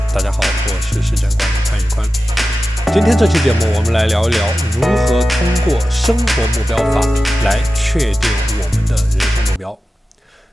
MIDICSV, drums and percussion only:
0, 0, Header, 1, 2, 480
1, 0, Start_track
1, 0, Tempo, 487805
1, 905, Time_signature, 4, 2, 24, 8
1, 9405, End_track
2, 0, Start_track
2, 0, Title_t, "Drums"
2, 85, Note_on_c, 9, 82, 22
2, 182, Note_off_c, 9, 82, 0
2, 182, Note_on_c, 9, 82, 59
2, 190, Note_off_c, 9, 82, 0
2, 190, Note_on_c, 9, 82, 75
2, 288, Note_off_c, 9, 82, 0
2, 324, Note_on_c, 9, 82, 33
2, 423, Note_off_c, 9, 82, 0
2, 425, Note_on_c, 9, 39, 119
2, 430, Note_on_c, 9, 82, 45
2, 523, Note_off_c, 9, 39, 0
2, 528, Note_off_c, 9, 82, 0
2, 551, Note_on_c, 9, 38, 47
2, 564, Note_on_c, 9, 82, 21
2, 649, Note_off_c, 9, 38, 0
2, 662, Note_on_c, 9, 38, 43
2, 663, Note_off_c, 9, 82, 0
2, 669, Note_on_c, 9, 82, 70
2, 761, Note_off_c, 9, 38, 0
2, 768, Note_off_c, 9, 82, 0
2, 804, Note_on_c, 9, 82, 33
2, 899, Note_off_c, 9, 82, 0
2, 899, Note_on_c, 9, 82, 85
2, 910, Note_off_c, 9, 82, 0
2, 910, Note_on_c, 9, 82, 40
2, 1008, Note_off_c, 9, 82, 0
2, 1044, Note_on_c, 9, 82, 18
2, 1143, Note_off_c, 9, 82, 0
2, 1149, Note_on_c, 9, 82, 74
2, 1248, Note_off_c, 9, 82, 0
2, 1284, Note_on_c, 9, 82, 32
2, 1382, Note_off_c, 9, 82, 0
2, 1384, Note_on_c, 9, 39, 113
2, 1389, Note_on_c, 9, 82, 43
2, 1483, Note_off_c, 9, 39, 0
2, 1488, Note_off_c, 9, 82, 0
2, 1514, Note_on_c, 9, 38, 43
2, 1524, Note_on_c, 9, 82, 20
2, 1613, Note_off_c, 9, 38, 0
2, 1622, Note_off_c, 9, 82, 0
2, 1623, Note_on_c, 9, 38, 44
2, 1629, Note_on_c, 9, 82, 69
2, 1722, Note_off_c, 9, 38, 0
2, 1727, Note_off_c, 9, 82, 0
2, 1764, Note_on_c, 9, 82, 30
2, 1863, Note_off_c, 9, 82, 0
2, 1863, Note_on_c, 9, 82, 88
2, 1869, Note_off_c, 9, 82, 0
2, 1869, Note_on_c, 9, 82, 39
2, 1968, Note_off_c, 9, 82, 0
2, 1995, Note_on_c, 9, 42, 39
2, 2004, Note_on_c, 9, 82, 20
2, 2094, Note_off_c, 9, 42, 0
2, 2102, Note_off_c, 9, 82, 0
2, 2105, Note_on_c, 9, 46, 70
2, 2109, Note_on_c, 9, 82, 66
2, 2203, Note_off_c, 9, 46, 0
2, 2207, Note_off_c, 9, 82, 0
2, 2244, Note_on_c, 9, 82, 31
2, 2247, Note_on_c, 9, 38, 40
2, 2340, Note_off_c, 9, 38, 0
2, 2340, Note_on_c, 9, 38, 103
2, 2342, Note_off_c, 9, 82, 0
2, 2344, Note_on_c, 9, 39, 125
2, 2349, Note_on_c, 9, 82, 42
2, 2439, Note_off_c, 9, 38, 0
2, 2442, Note_off_c, 9, 39, 0
2, 2447, Note_off_c, 9, 82, 0
2, 2484, Note_on_c, 9, 82, 20
2, 2582, Note_off_c, 9, 82, 0
2, 2589, Note_on_c, 9, 82, 72
2, 2688, Note_off_c, 9, 82, 0
2, 2724, Note_on_c, 9, 82, 32
2, 2728, Note_on_c, 9, 38, 43
2, 2820, Note_off_c, 9, 82, 0
2, 2820, Note_on_c, 9, 82, 94
2, 2827, Note_off_c, 9, 38, 0
2, 2829, Note_off_c, 9, 82, 0
2, 2829, Note_on_c, 9, 82, 39
2, 2928, Note_off_c, 9, 82, 0
2, 2960, Note_on_c, 9, 38, 39
2, 2963, Note_on_c, 9, 82, 19
2, 3059, Note_off_c, 9, 38, 0
2, 3062, Note_off_c, 9, 82, 0
2, 3069, Note_on_c, 9, 82, 67
2, 3167, Note_off_c, 9, 82, 0
2, 3203, Note_on_c, 9, 42, 43
2, 3204, Note_on_c, 9, 82, 31
2, 3302, Note_off_c, 9, 42, 0
2, 3302, Note_off_c, 9, 82, 0
2, 3304, Note_on_c, 9, 39, 115
2, 3309, Note_on_c, 9, 82, 42
2, 3402, Note_off_c, 9, 39, 0
2, 3407, Note_off_c, 9, 82, 0
2, 3437, Note_on_c, 9, 42, 40
2, 3444, Note_on_c, 9, 82, 20
2, 3536, Note_off_c, 9, 42, 0
2, 3543, Note_off_c, 9, 82, 0
2, 3549, Note_on_c, 9, 82, 69
2, 3648, Note_off_c, 9, 82, 0
2, 3684, Note_on_c, 9, 82, 29
2, 3782, Note_off_c, 9, 82, 0
2, 3789, Note_on_c, 9, 82, 40
2, 3888, Note_off_c, 9, 82, 0
2, 3924, Note_on_c, 9, 82, 21
2, 4022, Note_off_c, 9, 82, 0
2, 4029, Note_on_c, 9, 82, 67
2, 4127, Note_off_c, 9, 82, 0
2, 4164, Note_on_c, 9, 82, 30
2, 4262, Note_off_c, 9, 82, 0
2, 4264, Note_on_c, 9, 39, 116
2, 4269, Note_on_c, 9, 82, 42
2, 4363, Note_off_c, 9, 39, 0
2, 4368, Note_off_c, 9, 82, 0
2, 4397, Note_on_c, 9, 38, 47
2, 4404, Note_on_c, 9, 82, 20
2, 4495, Note_off_c, 9, 38, 0
2, 4502, Note_off_c, 9, 82, 0
2, 4502, Note_on_c, 9, 38, 46
2, 4509, Note_on_c, 9, 82, 69
2, 4600, Note_off_c, 9, 38, 0
2, 4608, Note_off_c, 9, 82, 0
2, 4644, Note_on_c, 9, 82, 32
2, 4742, Note_off_c, 9, 82, 0
2, 4742, Note_on_c, 9, 82, 82
2, 4749, Note_off_c, 9, 82, 0
2, 4749, Note_on_c, 9, 82, 41
2, 4848, Note_off_c, 9, 82, 0
2, 4884, Note_on_c, 9, 82, 20
2, 4981, Note_off_c, 9, 82, 0
2, 4981, Note_on_c, 9, 82, 53
2, 4989, Note_off_c, 9, 82, 0
2, 4989, Note_on_c, 9, 82, 74
2, 5087, Note_off_c, 9, 82, 0
2, 5124, Note_on_c, 9, 82, 31
2, 5222, Note_off_c, 9, 82, 0
2, 5224, Note_on_c, 9, 39, 110
2, 5229, Note_on_c, 9, 82, 42
2, 5323, Note_off_c, 9, 39, 0
2, 5327, Note_off_c, 9, 82, 0
2, 5364, Note_on_c, 9, 38, 45
2, 5364, Note_on_c, 9, 82, 20
2, 5462, Note_off_c, 9, 38, 0
2, 5462, Note_off_c, 9, 82, 0
2, 5469, Note_on_c, 9, 82, 76
2, 5473, Note_on_c, 9, 38, 41
2, 5568, Note_off_c, 9, 82, 0
2, 5572, Note_off_c, 9, 38, 0
2, 5604, Note_on_c, 9, 82, 29
2, 5702, Note_off_c, 9, 82, 0
2, 5705, Note_on_c, 9, 82, 87
2, 5709, Note_off_c, 9, 82, 0
2, 5709, Note_on_c, 9, 82, 42
2, 5808, Note_off_c, 9, 82, 0
2, 5844, Note_on_c, 9, 82, 21
2, 5847, Note_on_c, 9, 42, 40
2, 5941, Note_on_c, 9, 38, 107
2, 5942, Note_off_c, 9, 82, 0
2, 5942, Note_on_c, 9, 82, 69
2, 5945, Note_off_c, 9, 42, 0
2, 5950, Note_off_c, 9, 82, 0
2, 5950, Note_on_c, 9, 82, 70
2, 6039, Note_off_c, 9, 38, 0
2, 6048, Note_off_c, 9, 82, 0
2, 6081, Note_on_c, 9, 38, 42
2, 6084, Note_on_c, 9, 82, 33
2, 6180, Note_off_c, 9, 38, 0
2, 6183, Note_off_c, 9, 82, 0
2, 6184, Note_on_c, 9, 38, 41
2, 6185, Note_on_c, 9, 39, 110
2, 6190, Note_on_c, 9, 82, 42
2, 6283, Note_off_c, 9, 38, 0
2, 6283, Note_off_c, 9, 39, 0
2, 6288, Note_off_c, 9, 82, 0
2, 6320, Note_on_c, 9, 38, 86
2, 6320, Note_on_c, 9, 82, 68
2, 6325, Note_off_c, 9, 82, 0
2, 6325, Note_on_c, 9, 82, 20
2, 6419, Note_off_c, 9, 38, 0
2, 6423, Note_off_c, 9, 82, 0
2, 6424, Note_on_c, 9, 38, 39
2, 6430, Note_on_c, 9, 82, 72
2, 6522, Note_off_c, 9, 38, 0
2, 6528, Note_off_c, 9, 82, 0
2, 6560, Note_on_c, 9, 82, 56
2, 6565, Note_off_c, 9, 82, 0
2, 6565, Note_on_c, 9, 82, 32
2, 6568, Note_on_c, 9, 38, 35
2, 6660, Note_off_c, 9, 82, 0
2, 6660, Note_on_c, 9, 82, 81
2, 6666, Note_off_c, 9, 38, 0
2, 6670, Note_off_c, 9, 82, 0
2, 6670, Note_on_c, 9, 82, 43
2, 6768, Note_off_c, 9, 82, 0
2, 6799, Note_on_c, 9, 38, 38
2, 6805, Note_on_c, 9, 82, 20
2, 6897, Note_off_c, 9, 38, 0
2, 6897, Note_off_c, 9, 82, 0
2, 6897, Note_on_c, 9, 82, 55
2, 6910, Note_off_c, 9, 82, 0
2, 6910, Note_on_c, 9, 82, 74
2, 7008, Note_off_c, 9, 82, 0
2, 7034, Note_on_c, 9, 42, 40
2, 7045, Note_on_c, 9, 82, 32
2, 7132, Note_off_c, 9, 42, 0
2, 7143, Note_off_c, 9, 82, 0
2, 7145, Note_on_c, 9, 39, 111
2, 7150, Note_on_c, 9, 82, 44
2, 7244, Note_off_c, 9, 39, 0
2, 7248, Note_off_c, 9, 82, 0
2, 7283, Note_on_c, 9, 42, 42
2, 7285, Note_on_c, 9, 82, 21
2, 7381, Note_off_c, 9, 42, 0
2, 7383, Note_off_c, 9, 82, 0
2, 7390, Note_on_c, 9, 82, 78
2, 7488, Note_off_c, 9, 82, 0
2, 7525, Note_on_c, 9, 82, 33
2, 7623, Note_off_c, 9, 82, 0
2, 7625, Note_on_c, 9, 82, 80
2, 7630, Note_off_c, 9, 82, 0
2, 7630, Note_on_c, 9, 82, 42
2, 7729, Note_off_c, 9, 82, 0
2, 7765, Note_on_c, 9, 82, 21
2, 7863, Note_off_c, 9, 82, 0
2, 7870, Note_on_c, 9, 82, 75
2, 7871, Note_off_c, 9, 82, 0
2, 7871, Note_on_c, 9, 82, 57
2, 7970, Note_off_c, 9, 82, 0
2, 8004, Note_on_c, 9, 82, 32
2, 8103, Note_off_c, 9, 82, 0
2, 8105, Note_on_c, 9, 39, 110
2, 8110, Note_on_c, 9, 82, 42
2, 8203, Note_off_c, 9, 39, 0
2, 8208, Note_off_c, 9, 82, 0
2, 8244, Note_on_c, 9, 38, 48
2, 8244, Note_on_c, 9, 82, 23
2, 8339, Note_off_c, 9, 82, 0
2, 8339, Note_on_c, 9, 82, 70
2, 8343, Note_off_c, 9, 38, 0
2, 8348, Note_on_c, 9, 38, 40
2, 8349, Note_off_c, 9, 82, 0
2, 8349, Note_on_c, 9, 82, 72
2, 8447, Note_off_c, 9, 38, 0
2, 8448, Note_off_c, 9, 82, 0
2, 8484, Note_on_c, 9, 82, 34
2, 8581, Note_off_c, 9, 82, 0
2, 8581, Note_on_c, 9, 82, 88
2, 8590, Note_off_c, 9, 82, 0
2, 8590, Note_on_c, 9, 82, 45
2, 8688, Note_off_c, 9, 82, 0
2, 8724, Note_on_c, 9, 82, 21
2, 8819, Note_off_c, 9, 82, 0
2, 8819, Note_on_c, 9, 82, 62
2, 8829, Note_off_c, 9, 82, 0
2, 8829, Note_on_c, 9, 82, 80
2, 8928, Note_off_c, 9, 82, 0
2, 8965, Note_on_c, 9, 82, 35
2, 9063, Note_off_c, 9, 82, 0
2, 9065, Note_on_c, 9, 39, 106
2, 9070, Note_on_c, 9, 82, 46
2, 9163, Note_off_c, 9, 39, 0
2, 9168, Note_off_c, 9, 82, 0
2, 9193, Note_on_c, 9, 38, 47
2, 9204, Note_on_c, 9, 82, 22
2, 9292, Note_off_c, 9, 38, 0
2, 9303, Note_off_c, 9, 82, 0
2, 9306, Note_on_c, 9, 38, 42
2, 9309, Note_on_c, 9, 82, 80
2, 9313, Note_off_c, 9, 82, 0
2, 9313, Note_on_c, 9, 82, 67
2, 9405, Note_off_c, 9, 38, 0
2, 9405, Note_off_c, 9, 82, 0
2, 9405, End_track
0, 0, End_of_file